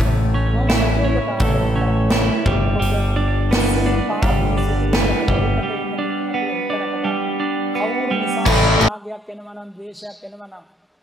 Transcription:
0, 0, Header, 1, 5, 480
1, 0, Start_track
1, 0, Tempo, 705882
1, 1904, Time_signature, 4, 2, 24, 8
1, 6041, End_track
2, 0, Start_track
2, 0, Title_t, "Clean electric guitar"
2, 0, Program_c, 0, 27
2, 0, Note_on_c, 0, 45, 64
2, 234, Note_on_c, 0, 61, 66
2, 468, Note_on_c, 0, 64, 63
2, 702, Note_off_c, 0, 61, 0
2, 710, Note_on_c, 0, 61, 61
2, 956, Note_on_c, 0, 57, 70
2, 1186, Note_off_c, 0, 61, 0
2, 1189, Note_off_c, 0, 45, 0
2, 1194, Note_on_c, 0, 61, 60
2, 1429, Note_off_c, 0, 64, 0
2, 1437, Note_on_c, 0, 64, 54
2, 1668, Note_off_c, 0, 57, 0
2, 1669, Note_off_c, 0, 61, 0
2, 1670, Note_off_c, 0, 64, 0
2, 1671, Note_on_c, 0, 55, 65
2, 1899, Note_off_c, 0, 55, 0
2, 1901, Note_on_c, 0, 55, 62
2, 2150, Note_on_c, 0, 62, 66
2, 2387, Note_on_c, 0, 59, 64
2, 2618, Note_off_c, 0, 62, 0
2, 2626, Note_on_c, 0, 62, 65
2, 2863, Note_off_c, 0, 55, 0
2, 2871, Note_on_c, 0, 55, 70
2, 3103, Note_off_c, 0, 62, 0
2, 3111, Note_on_c, 0, 62, 63
2, 3346, Note_off_c, 0, 59, 0
2, 3354, Note_on_c, 0, 59, 61
2, 3586, Note_off_c, 0, 55, 0
2, 3594, Note_on_c, 0, 55, 66
2, 3821, Note_off_c, 0, 55, 0
2, 3829, Note_on_c, 0, 55, 62
2, 4062, Note_off_c, 0, 62, 0
2, 4070, Note_on_c, 0, 62, 63
2, 4304, Note_off_c, 0, 59, 0
2, 4312, Note_on_c, 0, 59, 65
2, 4547, Note_off_c, 0, 62, 0
2, 4555, Note_on_c, 0, 62, 61
2, 4782, Note_off_c, 0, 55, 0
2, 4790, Note_on_c, 0, 55, 73
2, 5022, Note_off_c, 0, 62, 0
2, 5030, Note_on_c, 0, 62, 54
2, 5264, Note_off_c, 0, 59, 0
2, 5272, Note_on_c, 0, 59, 53
2, 5507, Note_off_c, 0, 55, 0
2, 5515, Note_on_c, 0, 55, 66
2, 5748, Note_off_c, 0, 62, 0
2, 5749, Note_off_c, 0, 59, 0
2, 5750, Note_off_c, 0, 55, 0
2, 6041, End_track
3, 0, Start_track
3, 0, Title_t, "Overdriven electric guitar"
3, 0, Program_c, 1, 29
3, 5749, Note_on_c, 1, 45, 75
3, 5752, Note_on_c, 1, 52, 88
3, 5757, Note_on_c, 1, 57, 96
3, 5976, Note_off_c, 1, 45, 0
3, 5982, Note_off_c, 1, 57, 0
3, 5984, Note_on_c, 1, 45, 85
3, 5985, Note_off_c, 1, 52, 0
3, 5987, Note_on_c, 1, 52, 80
3, 5990, Note_on_c, 1, 57, 88
3, 6041, Note_off_c, 1, 45, 0
3, 6041, Note_off_c, 1, 52, 0
3, 6041, Note_off_c, 1, 57, 0
3, 6041, End_track
4, 0, Start_track
4, 0, Title_t, "Picked electric bass"
4, 0, Program_c, 2, 34
4, 0, Note_on_c, 2, 33, 76
4, 797, Note_off_c, 2, 33, 0
4, 953, Note_on_c, 2, 33, 86
4, 1554, Note_off_c, 2, 33, 0
4, 1671, Note_on_c, 2, 31, 75
4, 1870, Note_off_c, 2, 31, 0
4, 1907, Note_on_c, 2, 31, 73
4, 2713, Note_off_c, 2, 31, 0
4, 2878, Note_on_c, 2, 31, 91
4, 3478, Note_off_c, 2, 31, 0
4, 3590, Note_on_c, 2, 31, 77
4, 3790, Note_off_c, 2, 31, 0
4, 5753, Note_on_c, 2, 33, 86
4, 5951, Note_off_c, 2, 33, 0
4, 5991, Note_on_c, 2, 33, 80
4, 6041, Note_off_c, 2, 33, 0
4, 6041, End_track
5, 0, Start_track
5, 0, Title_t, "Drums"
5, 472, Note_on_c, 9, 46, 53
5, 475, Note_on_c, 9, 38, 106
5, 540, Note_off_c, 9, 46, 0
5, 543, Note_off_c, 9, 38, 0
5, 949, Note_on_c, 9, 46, 50
5, 954, Note_on_c, 9, 36, 106
5, 1017, Note_off_c, 9, 46, 0
5, 1022, Note_off_c, 9, 36, 0
5, 1429, Note_on_c, 9, 46, 48
5, 1432, Note_on_c, 9, 38, 103
5, 1497, Note_off_c, 9, 46, 0
5, 1500, Note_off_c, 9, 38, 0
5, 1672, Note_on_c, 9, 36, 93
5, 1740, Note_off_c, 9, 36, 0
5, 1917, Note_on_c, 9, 46, 46
5, 1985, Note_off_c, 9, 46, 0
5, 2395, Note_on_c, 9, 46, 48
5, 2398, Note_on_c, 9, 38, 110
5, 2463, Note_off_c, 9, 46, 0
5, 2466, Note_off_c, 9, 38, 0
5, 2873, Note_on_c, 9, 36, 106
5, 2874, Note_on_c, 9, 46, 42
5, 2941, Note_off_c, 9, 36, 0
5, 2942, Note_off_c, 9, 46, 0
5, 3350, Note_on_c, 9, 46, 44
5, 3353, Note_on_c, 9, 38, 102
5, 3418, Note_off_c, 9, 46, 0
5, 3421, Note_off_c, 9, 38, 0
5, 3592, Note_on_c, 9, 36, 77
5, 3660, Note_off_c, 9, 36, 0
5, 5754, Note_on_c, 9, 49, 120
5, 5755, Note_on_c, 9, 36, 107
5, 5822, Note_off_c, 9, 49, 0
5, 5823, Note_off_c, 9, 36, 0
5, 5990, Note_on_c, 9, 51, 69
5, 6041, Note_off_c, 9, 51, 0
5, 6041, End_track
0, 0, End_of_file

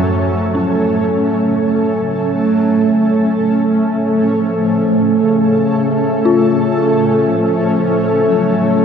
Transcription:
0, 0, Header, 1, 6, 480
1, 0, Start_track
1, 0, Tempo, 1038062
1, 18, Time_signature, 4, 2, 24, 8
1, 2418, Tempo, 1023891
1, 4114, End_track
2, 0, Start_track
2, 0, Title_t, "Synth bell"
2, 0, Program_c, 0, 98
2, 0, Control_c, 0, 64, 127
2, 25, Control_c, 0, 64, 0
2, 100, Control_c, 0, 64, 127
2, 254, Note_on_c, 0, 61, 47
2, 2898, Note_on_c, 0, 65, 60
2, 3137, Note_off_c, 0, 61, 0
2, 4114, Note_off_c, 0, 65, 0
2, 4114, End_track
3, 0, Start_track
3, 0, Title_t, "Synth texture"
3, 0, Program_c, 1, 99
3, 10, Note_on_c, 1, 69, 76
3, 15, Note_on_c, 1, 57, 81
3, 4114, Note_off_c, 1, 57, 0
3, 4114, Note_off_c, 1, 69, 0
3, 4114, End_track
4, 0, Start_track
4, 0, Title_t, "Ambient pad"
4, 0, Program_c, 2, 92
4, 0, Note_on_c, 2, 57, 65
4, 0, Note_on_c, 2, 61, 65
4, 0, Note_on_c, 2, 69, 75
4, 4114, Note_off_c, 2, 57, 0
4, 4114, Note_off_c, 2, 61, 0
4, 4114, Note_off_c, 2, 69, 0
4, 4114, End_track
5, 0, Start_track
5, 0, Title_t, "Synth drone"
5, 0, Program_c, 3, 95
5, 0, Note_on_c, 3, 42, 61
5, 0, Note_on_c, 3, 54, 62
5, 8, Note_on_c, 3, 57, 65
5, 65, Note_off_c, 3, 54, 0
5, 66, Note_off_c, 3, 42, 0
5, 4114, Note_off_c, 3, 57, 0
5, 4114, End_track
6, 0, Start_track
6, 0, Title_t, "Bass clarinet"
6, 0, Program_c, 4, 71
6, 12, Note_on_c, 4, 53, 92
6, 490, Note_on_c, 4, 54, 91
6, 497, Note_off_c, 4, 53, 0
6, 957, Note_off_c, 4, 54, 0
6, 960, Note_on_c, 4, 54, 105
6, 1399, Note_off_c, 4, 54, 0
6, 1415, Note_on_c, 4, 55, 58
6, 1450, Note_on_c, 4, 54, 80
6, 1457, Note_off_c, 4, 55, 0
6, 1809, Note_off_c, 4, 54, 0
6, 1933, Note_on_c, 4, 53, 91
6, 2419, Note_on_c, 4, 49, 94
6, 2426, Note_off_c, 4, 53, 0
6, 2894, Note_off_c, 4, 49, 0
6, 2897, Note_on_c, 4, 49, 87
6, 3376, Note_on_c, 4, 53, 98
6, 3383, Note_off_c, 4, 49, 0
6, 3857, Note_on_c, 4, 54, 108
6, 3865, Note_off_c, 4, 53, 0
6, 4114, Note_off_c, 4, 54, 0
6, 4114, End_track
0, 0, End_of_file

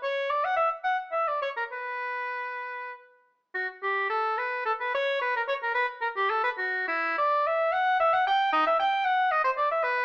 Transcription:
0, 0, Header, 1, 2, 480
1, 0, Start_track
1, 0, Key_signature, 2, "minor"
1, 0, Tempo, 549451
1, 28, Time_signature, 3, 2, 24, 8
1, 989, Tempo, 603015
1, 2909, Tempo, 548446
1, 5309, Tempo, 574163
1, 6269, Tempo, 532387
1, 8626, End_track
2, 0, Start_track
2, 0, Title_t, "Oboe"
2, 0, Program_c, 0, 68
2, 24, Note_on_c, 0, 73, 71
2, 264, Note_on_c, 0, 74, 64
2, 277, Note_off_c, 0, 73, 0
2, 386, Note_on_c, 0, 78, 73
2, 399, Note_off_c, 0, 74, 0
2, 484, Note_off_c, 0, 78, 0
2, 489, Note_on_c, 0, 76, 70
2, 600, Note_off_c, 0, 76, 0
2, 730, Note_on_c, 0, 78, 67
2, 844, Note_off_c, 0, 78, 0
2, 975, Note_on_c, 0, 76, 68
2, 1102, Note_on_c, 0, 74, 57
2, 1114, Note_off_c, 0, 76, 0
2, 1212, Note_off_c, 0, 74, 0
2, 1217, Note_on_c, 0, 73, 59
2, 1272, Note_off_c, 0, 73, 0
2, 1332, Note_on_c, 0, 70, 55
2, 1390, Note_off_c, 0, 70, 0
2, 1454, Note_on_c, 0, 71, 49
2, 2408, Note_off_c, 0, 71, 0
2, 2905, Note_on_c, 0, 66, 60
2, 3017, Note_off_c, 0, 66, 0
2, 3152, Note_on_c, 0, 67, 65
2, 3384, Note_off_c, 0, 67, 0
2, 3389, Note_on_c, 0, 69, 70
2, 3634, Note_on_c, 0, 71, 64
2, 3647, Note_off_c, 0, 69, 0
2, 3873, Note_off_c, 0, 71, 0
2, 3878, Note_on_c, 0, 69, 66
2, 3934, Note_off_c, 0, 69, 0
2, 4007, Note_on_c, 0, 71, 60
2, 4122, Note_off_c, 0, 71, 0
2, 4131, Note_on_c, 0, 73, 78
2, 4360, Note_off_c, 0, 73, 0
2, 4367, Note_on_c, 0, 71, 71
2, 4480, Note_off_c, 0, 71, 0
2, 4498, Note_on_c, 0, 70, 61
2, 4547, Note_off_c, 0, 70, 0
2, 4601, Note_on_c, 0, 73, 71
2, 4653, Note_off_c, 0, 73, 0
2, 4728, Note_on_c, 0, 70, 61
2, 4827, Note_off_c, 0, 70, 0
2, 4832, Note_on_c, 0, 71, 70
2, 4939, Note_off_c, 0, 71, 0
2, 5068, Note_on_c, 0, 70, 64
2, 5122, Note_off_c, 0, 70, 0
2, 5198, Note_on_c, 0, 67, 73
2, 5316, Note_on_c, 0, 69, 66
2, 5328, Note_off_c, 0, 67, 0
2, 5425, Note_off_c, 0, 69, 0
2, 5430, Note_on_c, 0, 71, 73
2, 5483, Note_off_c, 0, 71, 0
2, 5552, Note_on_c, 0, 66, 73
2, 5790, Note_off_c, 0, 66, 0
2, 5801, Note_on_c, 0, 64, 74
2, 6034, Note_off_c, 0, 64, 0
2, 6053, Note_on_c, 0, 74, 77
2, 6295, Note_on_c, 0, 76, 71
2, 6309, Note_off_c, 0, 74, 0
2, 6525, Note_on_c, 0, 78, 84
2, 6539, Note_off_c, 0, 76, 0
2, 6762, Note_off_c, 0, 78, 0
2, 6773, Note_on_c, 0, 76, 88
2, 6897, Note_on_c, 0, 78, 84
2, 6910, Note_off_c, 0, 76, 0
2, 7008, Note_off_c, 0, 78, 0
2, 7017, Note_on_c, 0, 79, 95
2, 7243, Note_off_c, 0, 79, 0
2, 7248, Note_on_c, 0, 63, 94
2, 7364, Note_off_c, 0, 63, 0
2, 7375, Note_on_c, 0, 76, 83
2, 7487, Note_off_c, 0, 76, 0
2, 7490, Note_on_c, 0, 79, 90
2, 7720, Note_on_c, 0, 78, 79
2, 7734, Note_off_c, 0, 79, 0
2, 7960, Note_on_c, 0, 75, 86
2, 7973, Note_off_c, 0, 78, 0
2, 8071, Note_off_c, 0, 75, 0
2, 8076, Note_on_c, 0, 72, 88
2, 8129, Note_off_c, 0, 72, 0
2, 8196, Note_on_c, 0, 74, 78
2, 8311, Note_off_c, 0, 74, 0
2, 8320, Note_on_c, 0, 76, 82
2, 8428, Note_on_c, 0, 71, 92
2, 8441, Note_off_c, 0, 76, 0
2, 8626, Note_off_c, 0, 71, 0
2, 8626, End_track
0, 0, End_of_file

